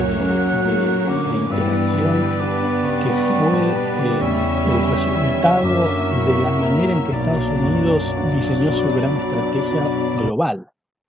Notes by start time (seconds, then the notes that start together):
Already playing: F#2 C#3 F#3 A#3 C#4 A#4 C#5 F#5
0.00 C#4
0.21 F#3 A#3 C#4 F#4 A#4 F#6
0.43 C#4
0.65 A#3 F#4
0.88 A#4
1.07 D3 C#4 D4 F#4 A#4 D6
1.31 C#4
1.50 G2 E3 G3 B3 E4 B4 D5 E6
1.74 B3
1.94 D3 D4
2.20 G4
2.39 D3 B3 D4 B4 D6
2.65 B3
2.84 C#3 G3 B3 C#4 B4 C#6
3.08 B3
3.30 G3 D4
3.52 A2 A3 G4 A5
3.74 B2 B3 D4 B4 B5
3.97 D3 B3 D4 D6
4.21 E2 C#3 G3 C#4 C#5 E5 C#6
4.44 C#4
4.66 G3 E4
4.91 G4
5.14 E3 E4 C#5 E6
5.39 C#3 C#4 C#6
5.63 F#2 D3 F#3 A#3 D4 E4 A#4 D6
5.87 C#4
6.11 C#3 F#3 C#4 E4 C#6
6.36 F#4
6.60 A#2 A#3 E4 A#4 A#5
6.85 C#4
7.11 B1 A#2 F#3 A#3 B3 D4 F#4 D5 A#5
7.38 D4
7.63 F#2 F#4
7.89 D4
8.16 B3 D4 F#4
8.41 D4
8.69 B2 B3 D4 F#4 B5
8.95 D4
9.21 F#3 B3
9.47 D4
9.72 D4 F#4
9.98 D4
10.23 F#1 B1 B3